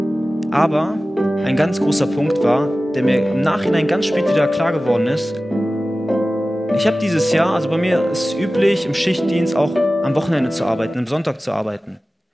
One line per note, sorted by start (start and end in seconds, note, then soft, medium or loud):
0.00 1.21 D#2 soft
0.00 0.51 G3 soft
0.00 0.51 D#4 soft
0.00 0.55 G4 medium
0.53 1.15 G3 soft
0.53 1.15 D#4 soft
0.53 1.15 G4 soft
1.17 1.79 G2 soft
1.17 1.80 G4 medium
1.81 2.39 A3 soft
1.81 2.39 D4 soft
1.81 2.39 G4 soft
2.26 2.42 B4 medium
2.41 3.00 A3 soft
2.41 3.01 D4 soft
2.41 3.01 G4 soft
2.41 3.03 A4 medium
3.03 3.64 G2 medium
3.03 3.65 B4 medium
3.65 4.24 A3 soft
3.65 4.25 D4 soft
3.65 4.25 G4 soft
3.65 4.12 A4 medium
4.12 4.28 C5 medium
4.26 4.84 A3 soft
4.26 4.85 D4 soft
4.26 4.85 G4 soft
4.26 4.87 D5 medium
4.86 5.48 A2 soft
4.86 6.09 B4 medium
5.51 6.07 A3 soft
5.51 6.07 C4 soft
5.51 6.07 E4 soft
6.09 6.67 A3 soft
6.09 6.67 C4 soft
6.09 6.67 E4 soft
6.09 6.70 C5 medium
6.69 7.30 A2 soft
6.69 7.16 D5 medium
7.16 7.32 B4 medium
7.32 7.89 A3 soft
7.32 7.90 C4 soft
7.32 7.90 E4 soft
7.32 7.90 C5 medium
7.92 8.50 A3 soft
7.92 8.51 C4 soft
7.92 8.51 E4 soft
7.92 8.53 C5 medium
8.54 9.13 E2 medium
8.54 9.76 B4 medium
9.17 9.73 G3 soft
9.17 9.73 B3 soft
9.17 9.74 E4 soft
9.76 10.34 G3 soft
9.76 10.34 B3 soft
9.76 10.34 E4 soft
9.76 10.37 D5 medium
10.37 10.95 E2 medium
10.37 10.95 E5 medium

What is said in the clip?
Aber ein ganz großer Punkt war, der mir im Nachhinein ganz spät wieder klar geworden ist. Ich habe dieses Jahr, also bei mir ist es üblich, im Schichtdienst auch am Wochenende zu arbeiten, am Sonntag zu arbeiten